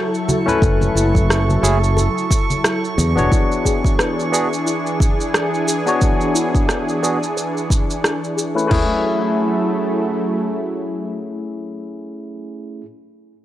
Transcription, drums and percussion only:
0.15 shaker
0.29 high conga, shaker
0.48 low conga, shaker
0.62 kick, shaker
0.81 high conga, shaker
0.97 shaker
1.15 kick, shaker
1.30 cross-stick, shaker
1.49 high conga, shaker
1.64 shaker
1.84 shaker
1.97 high conga, shaker
2.18 shaker
2.31 kick, shaker
2.50 high conga, shaker
2.64 cross-stick, shaker
2.85 shaker
2.98 high conga, shaker
3.17 low conga, shaker
3.32 kick, shaker
3.52 shaker
3.65 kick, shaker
3.85 kick, shaker
3.99 cross-stick, shaker
4.20 shaker
4.34 shaker
4.53 shaker
4.67 shaker
4.87 shaker
5.00 kick, shaker
5.21 shaker
5.34 cross-stick, shaker
5.54 shaker
5.68 shaker
5.87 shaker
6.01 kick, shaker
6.21 shaker
6.36 shaker
6.55 kick, shaker
6.69 cross-stick, shaker
6.89 shaker
7.04 shaker
7.23 shaker
7.38 shaker
7.57 shaker
7.70 kick, shaker
7.91 shaker
8.04 cross-stick, shaker
8.24 shaker
8.38 shaker
8.58 shaker
8.71 kick, floor tom, crash

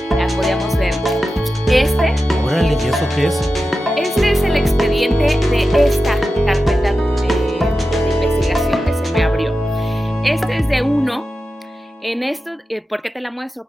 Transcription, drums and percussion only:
0.11 low woodblock
0.29 open hi-hat, shaker
0.43 open hi-hat, shaker
0.60 open hi-hat, shaker
0.73 kick
0.92 shaker
1.05 open hi-hat, low woodblock, shaker
1.23 cross-stick, shaker
1.55 shaker
1.67 kick, open hi-hat, shaker
1.85 open hi-hat, shaker
1.99 low woodblock
2.17 shaker
2.30 cross-stick, open hi-hat, shaker
2.49 shaker
2.61 kick
2.79 open hi-hat, shaker
2.93 open hi-hat, low woodblock, shaker
3.10 open hi-hat, shaker
3.41 kick, shaker
3.55 open hi-hat, shaker
3.73 cross-stick, shaker
3.86 low woodblock
4.04 shaker
4.17 kick, open hi-hat, shaker
4.35 open hi-hat, shaker
4.65 kick, shaker
4.80 cross-stick, open hi-hat, low woodblock, shaker
4.98 shaker
5.28 open hi-hat, shaker
5.42 open hi-hat, shaker
5.59 open hi-hat, shaker
5.63 open hi-hat
5.67 open hi-hat
5.70 kick, open hi-hat
5.74 open hi-hat, low woodblock
5.78 open hi-hat
5.82 open hi-hat
5.87 open hi-hat
5.91 shaker
6.05 open hi-hat, shaker
6.23 cross-stick, shaker
6.54 shaker
6.67 kick, open hi-hat, low woodblock, shaker
6.85 open hi-hat, shaker
7.17 shaker
7.30 cross-stick, open hi-hat, shaker
7.48 shaker
7.61 kick, low woodblock
7.79 open hi-hat, shaker
7.93 open hi-hat, shaker
8.11 open hi-hat, shaker
8.41 kick, open hi-hat, shaker
8.55 open hi-hat, low woodblock, shaker
8.73 cross-stick, shaker
9.04 open hi-hat, shaker
9.17 kick
10.43 snare
10.59 kick

